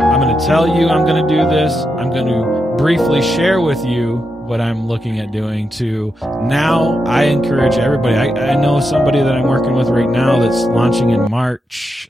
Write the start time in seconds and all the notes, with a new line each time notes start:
0.00 D#2 G#5
0.25 D#3
0.47 F#3
0.69 C4
0.89 F#4 F#5
1.16 C4
1.38 F2 F5
1.67 C3
1.93 F3
2.19 A3
2.43 D#4 C5
2.73 F4
2.95 A#1 F3 A#3 A#4
2.99 C#4
6.22 A#1
6.67 F3 A#3 C#4
7.14 F3 A#3 C#4
7.58 A1 C5
8.06 F3 C4 D#4
8.48 F3 C4 D#4 F5
8.94 A#1 D#5
9.42 F3 A#3 C#4
9.86 F3 A#3 C#4
10.27 F3 A#3 C#5
10.31 C#4
10.74 F3 A#3 C#4
11.16 F3 A#3 C#4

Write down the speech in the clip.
I'm going to tell you I'm going to do this. I'm going to briefly share with you what I'm looking at doing to now I encourage everybody. I, I know somebody that I'm working with right now that's launching in March.